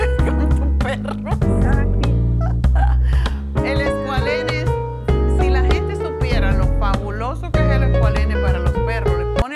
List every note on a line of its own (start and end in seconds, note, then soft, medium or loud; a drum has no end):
0.00 0.17 C2 medium
0.00 0.15 A#2 medium
0.00 0.15 G#3 medium
0.00 0.16 F4 medium
0.00 0.76 B4 medium
0.18 0.78 C#2 loud
0.18 0.63 E3 medium
0.18 0.63 B3 medium
0.18 0.63 D#4 medium
0.18 cajon bass loud
0.51 cajon bass loud
0.80 1.39 G#1 medium
0.80 cajon slap loud
1.31 cajon bass medium
1.41 2.03 F#1 medium
1.41 2.29 G3 medium
1.41 2.30 A#3 soft
1.41 2.30 E4 medium
1.41 cajon bass medium
1.41 cajon slap soft
1.61 cajon bass medium
1.73 cajon bass loud
2.03 2.61 A#1 loud
2.03 cajon slap loud
2.23 cajon slap soft
2.33 cajon slap soft
2.64 3.22 B1 loud
2.64 cajon bass loud
2.95 cajon slap soft
3.13 cajon bass loud
3.25 3.84 C#2 loud
3.25 cajon slap loud
3.55 5.05 G#3 medium
3.55 5.05 C#4 medium
3.55 5.05 D#4 medium
3.55 cajon bass loud
3.76 cajon bass medium
3.86 4.48 G#1 medium
3.86 4.22 C#5 loud
3.86 cajon slap soft
4.17 4.28 A#4 medium
4.17 cajon bass medium
4.27 4.69 B4 medium
4.48 5.06 B1 loud
4.48 cajon slap loud
4.67 5.10 A#4 medium
4.67 cajon bass medium
4.78 cajon slap soft
5.08 5.67 C2 loud
5.08 6.27 F#3 medium
5.08 6.28 A#3 medium
5.08 6.28 D#4 medium
5.08 5.40 G#4 loud
5.08 cajon bass loud
5.39 5.71 F#4 loud
5.39 cajon bass loud
5.69 6.33 D#2 loud
5.69 5.98 G#4 medium
5.69 cajon slap loud
6.00 6.89 A4 medium
6.21 cajon bass loud
6.30 6.90 F1 medium
6.30 7.19 D#3 medium
6.30 7.19 A3 soft
6.30 7.19 C#4 medium
6.30 cajon bass medium
6.30 cajon slap medium
6.51 cajon bass medium
6.62 cajon bass medium
6.93 7.51 A1 medium
6.93 cajon slap loud
7.24 cajon slap soft
7.54 8.12 A#1 loud
7.54 9.42 F3 medium
7.54 9.42 G#3 medium
7.54 9.42 C#4 medium
7.54 7.96 D#5 loud
7.54 cajon bass loud
7.86 cajon slap soft
7.94 8.33 C#5 loud
8.03 cajon bass loud
8.16 8.74 C#2 medium
8.16 cajon slap loud
8.35 8.77 B4 medium
8.48 cajon bass medium
8.66 cajon bass loud
8.75 9.35 A#1 medium
8.75 9.07 A#4 medium
8.75 cajon slap medium
9.06 9.38 G#4 medium
9.06 cajon bass medium
9.36 9.42 G#1 loud
9.36 9.42 C#5 loud
9.36 cajon slap loud